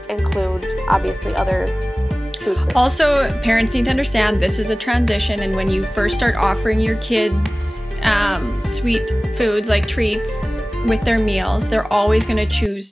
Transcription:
Already playing: D5
0.03 shaker
0.18 D2 G4, shaker
0.32 G4, finger snap, kick, shaker
0.62 D1 A4, shaker
0.78 C5, shaker
0.92 D4, kick, shaker
1.08 D5
1.21 G1 F4, shaker
1.37 G1 G5, shaker
1.51 G1, kick, shaker
1.67 A4
1.81 shaker
1.96 C2, shaker
2.11 D4, kick, shaker
2.27 shaker
2.40 F4, shaker
2.56 D2, shaker
2.70 F4, finger snap, kick, shaker
2.86 shaker
3.00 D1, shaker
3.15 G4, shaker
3.30 D4, kick, shaker
3.45 D4
3.59 G1 F4, shaker
3.75 G1, shaker
3.89 G1 G4, kick, shaker
4.19 A4, shaker
4.34 C2, shaker
4.48 G4, kick, shaker
4.64 D5
4.79 shaker
4.93 D2 G4, shaker
5.08 G4, finger snap, kick, shaker
5.37 D1 A4, shaker
5.53 C5, shaker
5.67 D4, kick, shaker
5.83 D5
5.97 G1 F4, shaker
6.12 G1 G5, shaker
6.27 G1, kick, shaker
6.42 A4
6.57 shaker
6.72 C2, shaker
6.86 D4, kick, shaker
7.02 shaker
7.16 F4, shaker
7.31 D2, shaker
7.46 F4, finger snap, kick, shaker
7.62 shaker
7.75 D1, shaker
7.91 G4, shaker
8.05 D4, kick, shaker
8.21 D4
8.35 G1 F4, shaker
8.50 G1, shaker
8.64 G1 G4, kick, shaker
8.94 A4, shaker
9.10 C2, shaker
9.24 G4, kick, shaker
9.40 D5
9.54 shaker
9.69 D2 G4, shaker
9.83 G4, finger snap, kick, shaker
10.13 D1 A4, shaker
10.29 C5, shaker
10.43 D4, kick, shaker
10.59 D5
10.72 G1 F4, shaker
10.88 G1 G5, shaker
11.02 G1, kick, shaker
11.18 A4, shaker
11.32 shaker
11.47 C2, shaker
11.62 D4, kick, shaker
11.91 F4, shaker
12.07 D2, shaker
12.21 F4, finger snap, kick, shaker
12.37 shaker
12.51 F5, shaker

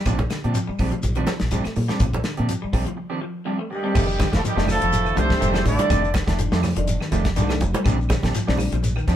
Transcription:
0.06 A#1 C3 F3 C4 D4 G4, kick, closed hi-hat, low conga, claves, shekere
0.19 muted clean electric guitar stroke, kick, closed hi-hat, high conga
0.30 D3, muted clean electric guitar stroke, snare, closed hi-hat, claves, shekere
0.44 A#2 F3 C4 D4 G4, closed hi-hat
0.54 F3, closed hi-hat, shekere
0.67 G3, muted clean electric guitar stroke, muted fingered electric bass stroke
0.79 A#1 F3 C4 D4 G4, kick, open hi-hat, high conga, claves, shekere
0.92 F3, muted clean electric guitar stroke, closed hi-hat, low conga
1.03 A#1, muted clean electric guitar stroke, closed hi-hat, high conga, shekere
1.15 D#3 F3 C4 D4 G4, closed hi-hat, low conga, claves
1.27 F3, muted clean electric guitar stroke, snare, closed hi-hat, high conga, shekere
1.40 A#1, snare, closed hi-hat
1.51 F3 G3 C4 D4 G4, kick, closed hi-hat, high conga, shekere
1.64 A3, muted clean electric guitar stroke, muted fingered electric bass stroke, snare, closed hi-hat, claves
1.75 A#2, muted clean electric guitar stroke, open hi-hat, high conga, shekere
1.88 G3 C4 D4 G4, snare, closed hi-hat, high conga
2.00 A#1 C3, kick, closed hi-hat, low conga, claves, shekere
2.13 muted clean electric guitar stroke, kick, closed hi-hat, high conga
2.24 D3, muted clean electric guitar stroke, snare, closed hi-hat, claves, shekere
2.37 A#2 F3 C4 D4 G4, closed hi-hat
2.49 F3, closed hi-hat, shekere
2.62 G3, muted clean electric guitar stroke, muted fingered electric bass stroke
2.73 A#1 F3 C4 D4 G4, kick, open hi-hat, high conga, claves, shekere
2.86 F3, muted clean electric guitar stroke, closed hi-hat, low conga
2.97 muted clean electric guitar stroke
3.10 D#3 F3 C4 D4 G4
3.21 F3, muted clean electric guitar stroke
3.45 F3 G3 C4 D4 G4
3.59 A3, muted clean electric guitar stroke
3.70 G2 D#3 G3 G4, muted clean electric guitar stroke
3.83 G3 C4 D4 G4
3.94 F1 C3 D#3 G3 A3 D4 G4, kick, crash, low conga, claves, shekere
4.07 muted clean electric guitar stroke, shekere
4.19 D3, muted clean electric guitar stroke, kick, snare, closed hi-hat, high conga, claves, shekere
4.32 F1 A2 F3 A3 G4, muted clean electric guitar stroke, kick, snare, closed hi-hat, shekere
4.36 A3 A4
4.43 G2 D#3 F3 G3 G4, muted clean electric guitar stroke, closed hi-hat, shekere
4.56 F1 D#3 G3 A3 D4 G4, snare, shekere
4.68 A2 A3 A4, muted clean electric guitar stroke, snare, open hi-hat, high conga, low conga, claves, shekere
4.72 F3
4.80 F1 F3, muted clean electric guitar stroke, closed hi-hat, shekere
4.92 closed hi-hat, high conga, shekere
5.05 D#3, muted clean electric guitar stroke, claves, shekere
5.15 C2 C3 D#3 F3 G3 A3 C4 D4 G4 C5, kick, closed hi-hat, low conga, shekere
5.19 A3
5.30 kick, snare, shekere
5.40 F1 D#3 G3 A3 D4 G4, closed hi-hat, shekere
5.54 A3, snare, high conga, claves, shekere
5.64 A1 D3 D#3 G3 A3 D4 D5, muted clean electric guitar stroke, kick, open hi-hat, high conga, low conga, shekere
5.78 G3, muted clean electric guitar stroke, muted fingered electric bass stroke, closed hi-hat, high conga, shekere
5.89 F1 C3 D#3 A3 G4, muted clean electric guitar stroke, kick, closed hi-hat, claves, shekere
6.03 muted clean electric guitar stroke, shekere
6.14 D3, muted clean electric guitar stroke, kick, snare, closed hi-hat, high conga, claves, shekere
6.27 F1 D#3 G3 A3 D4 G4, kick, snare, closed hi-hat, shekere
6.39 F3, muted clean electric guitar stroke, closed hi-hat, shekere
6.52 F2 D#3 A3 D4 G4, snare, shekere
6.63 muted clean electric guitar stroke, snare, open hi-hat, high conga, low conga, claves, shekere
6.76 F1 D#3 F3 G3 A3 D4, muted clean electric guitar stroke, closed hi-hat, shekere
6.87 closed hi-hat, high conga, shekere
7.01 D#3, muted clean electric guitar stroke, snare, claves, shekere
7.11 F1 D#3 F3 A3 D4 G4, kick, closed hi-hat, low conga, shekere
7.25 kick, snare, closed hi-hat, shekere
7.36 C2 D#3 G3 A3 D4 G4, closed hi-hat, shekere
7.49 A3, snare, high conga, claves, shekere
7.61 F1, muted clean electric guitar stroke, kick, closed hi-hat, high conga, low conga, shekere
7.74 G3, muted clean electric guitar stroke, closed hi-hat, high conga, shekere
7.85 A#1 C3 F3 G3 C4 D4 G4, kick, closed hi-hat, low conga, claves, shekere
7.98 muted clean electric guitar stroke, shekere
8.09 D3, muted clean electric guitar stroke, kick, snare, closed hi-hat, high conga, claves, shekere
8.23 A#1 C4 D4 G4, kick, snare, closed hi-hat, high conga, shekere
8.35 F3, muted clean electric guitar stroke, snare, closed hi-hat, shekere
8.47 A#1 F3 G3 C4 D4 G4, snare, shekere
8.58 muted clean electric guitar stroke, open hi-hat, high conga, low conga, claves, shekere
8.72 A#1 F3, muted clean electric guitar stroke, closed hi-hat, shekere
8.83 closed hi-hat, high conga, shekere
8.96 D#3, muted clean electric guitar stroke, claves, shekere
9.07 F2 F3 G3 C4 D4 G4, kick, snare, closed hi-hat, shekere

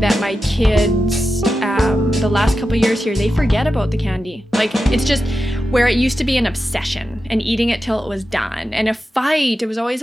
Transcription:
Already playing: G3 A3 D4 E4
0.10 snare, closed hi-hat
0.42 F1, closed hi-hat
0.65 kick
0.75 A3 F4, kick, closed hi-hat
1.11 closed hi-hat
1.43 C4 G4, snare, closed hi-hat
1.77 G1 F3 A3 A#3 C4 A4, kick, closed hi-hat
2.13 closed hi-hat
2.36 snare
2.47 kick, closed hi-hat
2.69 G1
2.82 snare, closed hi-hat
3.15 A1, closed hi-hat
3.38 kick
3.50 kick
4.53 snare
4.74 snare
4.81 A3 C4
4.86 F1 D4 G4, kick, ride

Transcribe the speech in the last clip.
that my kids, um, the last couple years here, they forget about the candy. Like it's just where it used to be an obsession and eating it till it was done and a fight. It was always